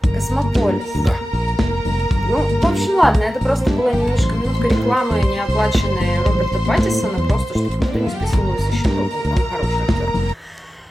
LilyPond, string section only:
\new Staff \with { instrumentName = "String section" } { \time 4/4 \key g \dorian \tempo 4 = 116 <bes' bes''>1~ | <bes' bes''>2~ \tuplet 3/2 { <bes' bes''>4 r16 <c' c''>16 <d' d''>16 <e' e''>16 <f' f''>16 <g' g''>16 <a' a''>16 <bes' bes''>16 } | <c'' c'''>1~ | <c'' c'''>2. \tuplet 3/2 { <c' c''>16 <d' d''>16 <e' e''>16 <f' f''>16 <g' g''>16 <a' a''>16 } |
<bes' bes''>1 | }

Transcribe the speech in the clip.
Космополис. Да. Ну, в общем, ладно, это просто была немножко минутка рекламы, не оплаченной Роберта Паттисона, просто чтобы никто не списывал его со счетов. Он, он хороший актер.